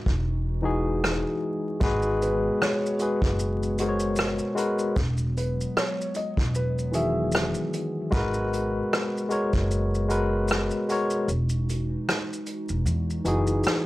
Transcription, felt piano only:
2.22 2.57 B4 medium
2.63 2.97 C#5 medium
3.02 3.75 B4 medium
3.80 4.15 G#4 medium
5.37 5.72 B4 medium
5.78 6.16 C#5 medium
6.16 6.51 D#5 medium
6.56 6.91 B4 medium
6.95 7.54 E5 medium

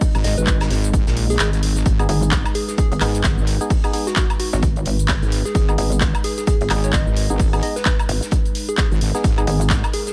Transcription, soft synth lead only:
0.24 0.35 D#5 medium
0.38 0.57 B4 medium
1.30 1.36 G#4 medium
1.40 1.48 G#4 medium
2.55 2.64 G#4 medium
2.68 2.75 G#4 medium
2.78 2.87 G#4 medium
2.92 2.98 G#4 medium
4.07 4.13 F#4 medium
4.17 4.25 F#4 medium
4.40 4.48 F#4 medium
4.53 4.59 F#4 medium
5.45 5.78 G#4 medium
6.24 6.33 G#4 medium
6.38 6.44 G#4 medium
6.47 6.56 G#4 medium
6.61 6.67 G#4 medium
6.84 6.92 C#5 medium
6.94 7.40 D#5 medium
7.63 7.74 D#5 medium
7.76 7.95 B4 medium
8.69 8.75 G#4 medium
8.78 8.87 G#4 medium
9.94 10.02 G#4 medium
10.07 10.12 G#4 medium

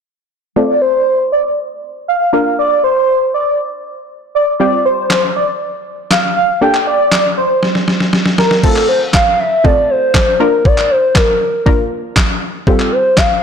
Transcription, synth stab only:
0.56 2.29 A3 medium
0.56 2.30 C4 medium
0.56 2.30 F4 medium
0.56 2.30 A4 medium
2.33 4.31 A#3 medium
2.33 4.31 D4 medium
2.33 4.31 F4 medium
2.33 4.31 A#4 medium
4.60 6.58 G3 medium
4.60 6.58 C4 medium
4.60 6.58 F4 medium
4.60 6.58 G4 medium
6.61 8.59 A#3 medium
6.61 8.59 D4 medium
6.61 8.60 G4 medium
6.61 8.60 A4 medium
8.63 9.40 A3 medium
8.63 9.40 C4 medium
8.63 9.40 F4 medium
8.63 9.40 A4 medium
9.64 10.40 A3 medium
9.64 10.40 C4 medium
9.64 10.39 F4 medium
9.64 10.40 A4 medium
10.40 11.21 A#3 medium
10.40 11.21 D4 medium
10.40 11.21 F4 medium
10.40 11.21 A#4 medium
11.66 12.42 A#3 medium
11.66 12.42 D4 medium
11.66 12.42 F4 medium
11.66 12.42 A#4 medium
12.67 13.43 G3 medium
12.67 13.43 C4 medium
12.67 13.43 F4 medium
12.67 13.43 G4 medium

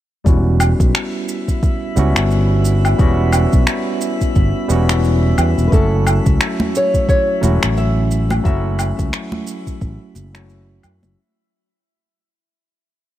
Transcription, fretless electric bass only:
0.26 0.73 E1 medium
0.80 0.91 B1 medium
1.97 2.12 C#2 loud
2.17 2.94 G1 medium
3.00 3.46 E1 medium
3.53 3.64 B1 medium
4.36 4.51 G1 medium
4.70 5.33 E1 medium
5.38 5.53 E2 loud
5.58 5.69 E1 medium
5.73 6.19 F#1 medium
6.27 6.37 C#2 medium
7.44 7.58 E1 loud
7.64 8.40 A1 medium
8.45 8.91 F#1 medium
8.99 9.10 C#2 medium
9.82 9.97 A1 loud
10.16 10.78 F#1 medium
10.84 10.99 F#2 loud
11.04 11.14 F#1 medium

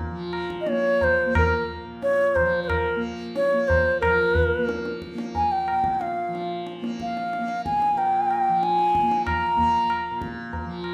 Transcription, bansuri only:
0.61 0.70 D#5 medium
0.69 1.05 C#5 loud
1.03 1.36 C5 medium
1.38 1.68 A#4 medium
2.03 2.37 C#5 loud
2.35 2.63 C5 medium
2.63 2.70 C5 medium
2.68 3.02 A#4 medium
3.36 3.69 C#5 loud
3.68 4.00 C5 loud
4.01 4.98 A#4 medium
5.36 5.53 G#5 medium
5.52 6.02 G5 medium
6.01 6.67 F5 medium
7.01 7.62 F5 medium
7.65 7.99 G#5 medium
7.98 8.65 G5 medium
8.63 9.25 G#5 medium
9.26 10.18 A#5 medium

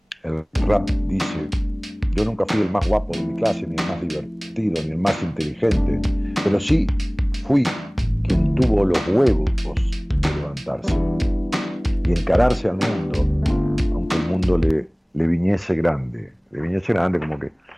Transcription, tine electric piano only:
0.53 3.09 F2 medium
0.53 3.10 G3 medium
0.53 3.11 A3 medium
0.59 3.12 C4 medium
0.59 3.12 D4 medium
3.10 5.66 D2 medium
3.10 5.67 F3 medium
3.10 5.68 A3 medium
3.16 5.69 C4 medium
3.16 5.70 E4 medium
5.69 8.25 F2 medium
5.69 8.26 G3 medium
5.69 8.27 A3 medium
5.75 8.28 C4 medium
5.75 8.28 D4 medium
8.26 10.82 D2 medium
8.26 10.83 F3 medium
8.26 10.84 A3 medium
8.32 10.85 C4 medium
8.32 10.86 E4 medium
10.84 12.76 G3 medium
10.84 12.77 B3 medium
10.89 12.78 D4 medium
10.89 12.79 E4 medium
12.78 13.44 G3 medium
12.78 13.45 B3 medium
12.78 13.46 D4 soft
12.78 13.46 G4 medium
13.43 14.71 A3 medium
13.43 14.71 C4 medium
13.48 14.71 D4 medium
13.48 14.71 F4 medium

